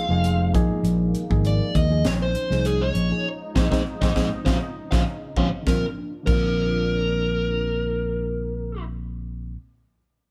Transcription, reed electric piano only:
0.09 F3 A#3 D#4 G#4
0.53 F3 A#3 D#4 G#4
1.29 F3 A#3 D#4 G#4
1.89 F3 A#3 D#4 G#4
2.50 F3 A#3 D#4 G#4
3.11 F3 A#3 D#4 G#4
3.55 G#3 C4 D#4
3.72 G#3 C4 D#4
4.02 G#3 C4 D#4
4.17 G#3 C4 D#4
4.47 C4 C#4 F4
4.92 C4 C#4 F4
5.37 C4 C#4 F4
5.63 D3 G3
5.69 C4 F4
6.23 D3 G3
6.28 C4 F4

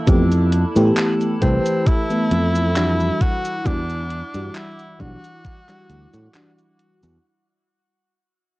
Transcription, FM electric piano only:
0.06 E3 A3 B3 G4
0.75 E3 A3 B3 G4
1.41 E3 A3 G4 B4
2.10 E3 A3 B3 A4
2.75 E3 G3 D4 F#4
3.65 E3 G3 D4 F#4
4.34 E3 G3 D4 F#4
4.99 E3 G3 D4 F#4
5.68 E3 G3 D4 F#4
6.33 E3 G3 D4 F#4

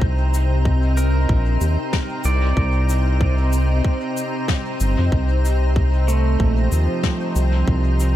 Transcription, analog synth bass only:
0.02 C2
1.29 A#1
1.61 D#2
2.25 C2
2.57 C2
4.80 G1
4.99 F2
5.12 C2
6.40 A#1
6.72 D#2
7.36 C2
7.68 C2

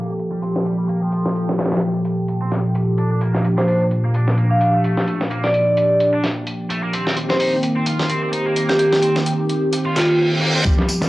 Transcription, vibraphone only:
3.58 C5
3.68 C5
4.51 F5
4.61 F5
5.43 D5
7.29 C5
7.39 C5
8.69 G4
8.79 G4
8.92 G4
9.96 F4
10.09 F4

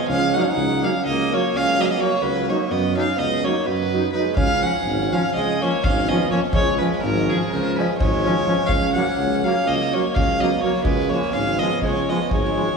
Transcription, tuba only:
0.09 C#2
0.56 C#2
1.05 C#2
1.54 C#2
2.22 C#2
2.71 F#2
3.19 C#2
3.68 F#2
4.36 C#2
4.85 G#1
5.35 C#2
5.85 G#1
6.53 C#2
7.03 G#1
7.52 C#2
8.01 G#1
8.69 C#2
9.18 C#2
9.67 C#2
10.15 C#2
10.84 C#2
11.34 G#1
11.83 C#2
12.32 G#1

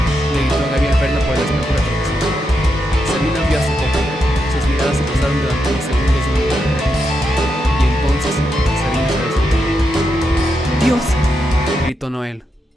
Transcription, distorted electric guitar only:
0.07 D3 A3
0.35 D3 A3
0.50 D3 B3
0.79 D3 A3
0.93 D3 A3
1.21 D3 A3
1.36 D3 B3
1.63 D3 A3
1.79 A2 E3
2.05 A2 E3
2.21 A2 F#3
2.49 A2 E3
2.64 A2 E3
2.92 A2 E3
3.08 A2 F#3
3.35 A2 E3
3.50 D3 A3
3.79 D3 A3
3.94 D3 B3
4.21 D3 A3
4.37 D3 A3
4.65 D3 A3
4.80 D3 B3
5.08 D3 A3
5.23 D3 A3
5.50 D3 A3
5.65 D3 B3
5.92 D3 A3
6.08 D3 A3
6.35 D3 A3
6.51 D3 B3
6.79 D3 A3
6.94 D3 A3
7.22 D3 A3
7.37 D3 B3
7.66 D3 A3
7.81 D3 A3
8.09 D3 A3
8.24 D3 B3
8.52 D3 A3
8.68 A2 E3
8.95 A2 E3
9.11 A2 F#3
9.39 A2 E3
9.53 A2 E3
9.81 A2 E3
9.95 A2 F#3
10.22 A2 E3
10.36 E2 B2
10.65 E2 B2
10.80 E2 C#3
11.08 E2 B2
11.24 E2 B2
11.51 E2 B2
11.66 E2 C#3

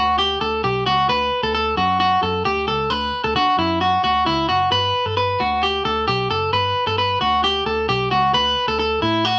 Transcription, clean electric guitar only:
Already playing: F#4
0.18 G4
0.41 A4
0.64 G4
0.86 F#4
1.09 B4
1.43 A4
1.55 A4
1.77 F#4
2.00 F#4
2.23 A4
2.45 G4
2.68 A4
2.90 B4
3.24 A4
3.36 F#4
3.59 E4
3.81 F#4
4.04 F#4
4.26 E4
4.49 F#4
4.72 B4
5.06 A4
5.17 B4
5.40 F#4
5.63 G4
5.85 A4
6.08 G4
6.31 A4
6.53 B4
6.87 A4
6.98 B4
7.21 F#4
7.44 G4
7.66 A4
7.89 G4
8.11 F#4
8.34 B4
8.68 A4
8.79 A4
9.02 E4
9.25 F#4

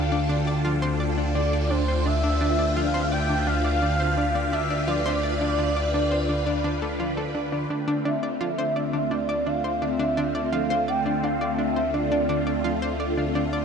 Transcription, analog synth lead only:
Already playing: F5
1.35 D5
1.63 D5
1.70 C5
2.05 E5
2.76 F5
3.11 G5
3.47 F5
4.53 E5
4.88 D5
8.06 E5
9.12 D5
9.47 F5
9.83 E5
10.53 F5
10.89 G5
11.24 F5
11.58 E5
11.94 D5

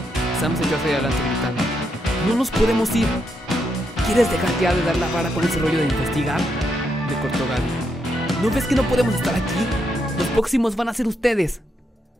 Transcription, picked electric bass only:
0.15 B1
0.40 B1
0.51 B1
0.63 D2
0.99 B1
1.11 B1
1.47 muted picked electric bass stroke
1.59 D2
1.83 muted picked electric bass stroke
1.96 muted picked electric bass stroke
2.07 B1
2.32 muted picked electric bass stroke
2.55 A2
2.79 muted picked electric bass stroke
2.91 B1
3.03 B1
3.50 E2
3.63 B1
3.99 F2
4.46 B1
4.70 D2
4.94 B1
5.17 B1
5.40 B1
5.63 B1
5.90 C#2
6.12 C#2
6.36 C#2
6.61 D2
6.85 D2
7.09 D2
7.33 D2
7.57 E1
7.81 E1
8.05 E1
8.28 E1
8.53 A#1
8.76 B1
8.99 B1
9.23 B1
9.46 B1
9.72 C#2
9.94 C#2
10.18 C#2

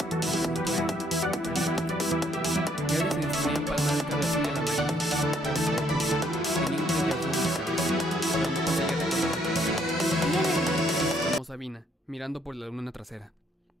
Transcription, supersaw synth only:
0.00 E4
0.11 F#4 A4
0.22 E4
0.33 E4
0.44 E4
0.56 G4 B4
0.67 E4
0.78 E4
0.89 G4 E5
1.00 E4
1.11 E4
1.22 D5 F#5
1.33 E4
1.44 E4
1.55 D5 F#5
1.67 E4
1.78 E4
1.89 B4 D5
2.00 E4
2.11 E4
2.22 E4
2.33 G4 E5
2.45 E4
2.56 E4
2.67 B4 D5
2.78 D4
2.89 D4
3.00 C#5 E5
3.11 D4
3.22 D4
3.33 C#5 E5
3.44 D4
3.55 D4
3.67 A4 C#5
3.78 D4
3.89 D4
4.00 D4
4.11 B4 D5
4.22 D4
4.34 D4
4.45 C#5 E5
4.56 A4
4.67 A4
4.78 D5 F#5
4.89 A4
5.00 A4
5.11 D5 F#5
5.22 A4
5.33 A4
5.45 E5 G5
5.56 A4
5.67 A4
5.78 A4
5.89 D5 B5
6.00 A4
6.11 A4
6.22 G4 B4
6.34 E4
6.45 E4
6.56 E4 C#5
6.67 E4
6.78 E4
6.89 E4 C#5
7.00 E4
7.11 G4 B4
7.22 E4
7.34 E4
7.45 E4 C#5
7.56 E4
7.67 E4
7.78 E4 C#5
7.89 E4
8.00 F#4 B4
8.11 E4
8.22 E4
8.34 E4 C#5
8.45 E4
8.56 E4
8.67 E4 C#5
8.78 E4
8.89 F#4 B4
9.00 E4
9.11 E4
9.22 E4 C#5
9.33 E4
9.45 E4
9.56 E4 C#5
9.67 E4
9.78 F#4 B4
9.89 E4
10.00 E4
10.11 E4 C#5
10.22 F#4 B4
10.34 E4
10.45 E4
10.56 E4 C#5
10.67 F#4 B4
10.78 E4
10.89 E4
11.00 E4 C#5
11.11 F#4 B4
11.22 E4
11.33 E4

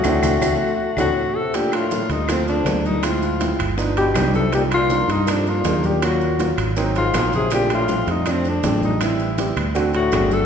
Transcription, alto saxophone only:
Already playing: F#4
0.99 F#4
1.36 A4
1.55 G4
1.75 F4
2.11 D#4
2.31 C4
2.49 D4
2.86 D#4
3.04 F4
3.98 G4
4.36 A4
4.54 G4
4.74 F4
5.11 D#4
5.31 D4
5.49 F4
5.86 G4
6.04 F#4
6.98 F4
7.35 G#4
7.55 G4
7.75 F4
8.11 D#4
8.31 C4
8.49 D4
8.85 D#4
9.03 E4
9.95 F#4
10.33 A4

